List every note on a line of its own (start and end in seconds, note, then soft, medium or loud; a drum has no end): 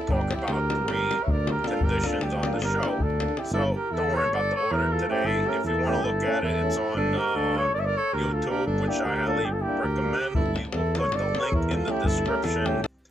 0.00 0.13 E4 medium
0.00 0.14 A4 medium
0.00 davul high soft
0.08 0.30 G1 loud
0.08 0.32 D4 medium
0.08 davul low medium
0.12 0.33 G4 medium
0.21 davul high soft
0.31 0.51 E4 medium
0.31 davul high medium
0.35 0.53 G4 medium
0.35 davul high soft
0.48 0.89 D2 medium
0.48 0.88 G4 medium
0.48 0.90 A#4 medium
0.48 davul high medium
0.70 davul high medium
0.87 1.10 G1 medium
0.87 1.25 G4 medium
0.87 davul high medium
0.92 1.25 A#4 medium
1.11 davul high medium
1.23 1.33 C#5 medium
1.23 1.32 E5 medium
1.27 1.56 D2 loud
1.27 1.52 D5 medium
1.27 davul low medium
1.31 1.52 A#4 medium
1.47 1.69 G4 medium
1.47 1.68 A#4 medium
1.47 davul high medium
1.64 1.79 A#3 medium
1.64 1.81 D4 medium
1.64 1.84 F4 medium
1.64 1.86 A4 medium
1.64 davul high medium
1.73 davul high soft
1.80 2.02 G1 loud
1.80 2.06 G4 medium
1.80 davul low loud
1.85 2.08 A#4 medium
1.93 davul high soft
2.04 2.20 A#3 medium
2.04 2.20 D4 medium
2.04 2.24 F4 medium
2.04 2.24 A4 medium
2.04 davul high medium
2.13 davul high soft
2.19 2.60 D2 medium
2.19 2.56 D4 medium
2.19 2.55 G4 medium
2.19 davul high medium
2.32 davul high soft
2.43 2.60 A#3 medium
2.43 2.59 D4 medium
2.43 davul high medium
2.53 2.62 F4 medium
2.53 2.61 A4 medium
2.53 davul high soft
2.59 2.81 G1 medium
2.59 2.87 G4 medium
2.59 davul high medium
2.63 2.89 A#4 medium
2.82 2.99 A#3 medium
2.82 2.97 D4 medium
2.82 3.05 E4 medium
2.82 davul high medium
2.87 3.03 G4 medium
2.98 3.28 D2 loud
2.98 3.40 A4 medium
2.98 davul low medium
3.03 3.41 D4 medium
3.10 davul high soft
3.19 3.33 A#3 soft
3.19 3.33 D4 medium
3.19 davul high medium
3.28 davul high soft
3.37 3.53 E4 medium
3.37 3.53 G4 medium
3.37 davul high medium
3.45 davul high soft
3.50 3.73 G1 loud
3.50 3.63 E4 medium
3.50 3.63 A4 medium
3.75 3.93 G4 medium
3.75 3.95 A#4 medium
3.91 4.32 E2 medium
3.91 4.16 E4 medium
3.91 4.17 A4 medium
4.14 4.32 A4 medium
4.14 4.34 C#5 loud
4.30 4.53 G1 medium
4.30 4.55 A4 medium
4.30 4.57 D5 medium
4.55 4.74 A4 medium
4.55 4.73 C#5 medium
4.71 5.00 E2 loud
4.71 4.93 E4 medium
4.71 4.94 A#4 loud
4.92 5.08 F4 medium
4.92 5.08 A4 medium
5.08 5.24 A3 medium
5.08 5.24 C#4 medium
5.08 5.25 E4 medium
5.08 5.27 G4 medium
5.23 5.45 G1 loud
5.23 5.48 E4 medium
5.23 5.50 A4 medium
5.45 5.61 A3 medium
5.45 5.63 C#4 medium
5.45 5.63 G4 medium
5.45 5.65 A#4 medium
5.64 6.05 E2 medium
5.64 5.86 E4 medium
5.64 5.88 A4 medium
5.86 6.02 A3 medium
5.86 6.03 C#4 medium
5.86 6.03 E4 medium
5.86 6.05 G4 medium
6.03 6.25 G1 medium
6.03 6.43 E4 medium
6.03 6.43 A4 medium
6.25 6.40 A3 medium
6.25 6.40 C#4 medium
6.42 6.71 E2 loud
6.42 6.91 E4 medium
6.42 6.92 A4 medium
6.62 6.75 A3 medium
6.62 6.76 C#4 medium
6.94 7.16 G1 loud
6.94 7.19 D4 medium
6.94 7.19 A4 medium
7.18 7.37 G4 medium
7.18 7.37 A#4 medium
7.34 7.76 D2 medium
7.34 7.60 D4 medium
7.34 7.58 A4 loud
7.57 7.74 A4 medium
7.57 7.73 C#5 loud
7.74 7.96 G1 medium
7.74 7.82 A#4 medium
7.74 7.81 D5 loud
7.79 7.88 C#5 medium
7.79 7.86 E5 medium
7.84 7.99 A#4 medium
7.84 7.98 D5 loud
7.96 8.15 A4 medium
7.96 8.15 C#5 loud
8.13 8.42 D2 loud
8.13 8.34 G4 medium
8.13 8.34 A#4 medium
8.33 8.52 F4 medium
8.33 8.51 A4 medium
8.49 8.65 A#3 medium
8.49 8.64 D4 medium
8.49 8.66 G4 medium
8.49 8.65 A#4 medium
8.65 8.87 G1 loud
8.65 8.91 D4 medium
8.65 8.89 A4 medium
8.87 9.03 A#3 medium
8.87 9.03 D4 medium
8.87 9.07 E4 medium
8.87 9.07 G4 medium
9.05 9.45 D2 medium
9.05 9.28 G4 medium
9.05 9.28 A#4 medium
9.26 9.42 A#3 medium
9.26 9.42 D4 medium
9.26 9.47 F4 medium
9.26 9.46 A4 loud
9.43 9.65 G1 medium
9.43 9.53 D4 medium
9.43 9.54 G4 medium
9.52 9.61 F4 medium
9.52 9.63 A4 medium
9.60 9.83 E4 medium
9.60 9.84 G4 medium
9.65 9.80 A#3 medium
9.65 9.81 D4 medium
9.81 10.12 D2 medium
9.81 10.34 G4 medium
9.81 10.19 A#4 medium
10.01 10.14 A#3 soft
10.01 10.15 D4 medium
10.34 10.56 G1 loud
10.34 10.56 E4 medium
10.34 10.55 A4 medium
10.34 davul low medium
10.46 davul high soft
10.56 davul high medium
10.65 davul high soft
10.72 11.13 E2 loud
10.72 10.98 E4 medium
10.72 10.99 A4 medium
10.72 davul high medium
10.95 11.14 A4 medium
10.95 11.16 C#5 medium
10.95 davul high medium
11.11 11.33 G1 medium
11.11 11.36 A4 medium
11.11 11.40 D5 medium
11.11 davul high medium
11.35 11.42 A4 medium
11.35 11.43 C#5 medium
11.35 davul high medium
11.41 11.47 G4 medium
11.41 11.48 A#4 medium
11.46 11.56 A4 medium
11.46 11.56 C#5 medium
11.51 11.80 E2 loud
11.51 11.76 E4 medium
11.51 11.75 A#4 medium
11.51 davul low medium
11.71 11.91 F4 medium
11.71 11.92 A4 medium
11.71 davul high medium
11.85 12.01 A3 medium
11.85 12.04 C#4 soft
11.85 davul high medium
11.90 12.05 E4 medium
11.90 12.08 G4 medium
11.97 davul high soft
12.03 12.25 G1 loud
12.03 12.29 E4 medium
12.03 12.30 A4 medium
12.03 davul low medium
12.16 davul high soft
12.24 12.40 A3 medium
12.24 12.42 C#4 medium
12.24 12.47 G4 medium
12.24 davul high medium
12.29 12.45 A#4 medium
12.35 davul high soft
12.43 12.84 E2 medium
12.43 12.67 E4 medium
12.43 12.67 A4 medium
12.43 davul high medium
12.63 12.79 A3 medium
12.63 12.81 C#4 medium
12.63 12.82 E4 medium
12.63 12.83 G4 medium
12.63 davul high medium
12.82 12.86 G1 medium
12.82 12.86 E4 medium
12.82 12.86 A4 medium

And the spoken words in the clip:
talk about three conditions on the show. So don't worry about the order today. If you want to look at it, it's on uh, YouTube, which I highly recommend. We will put the link in the description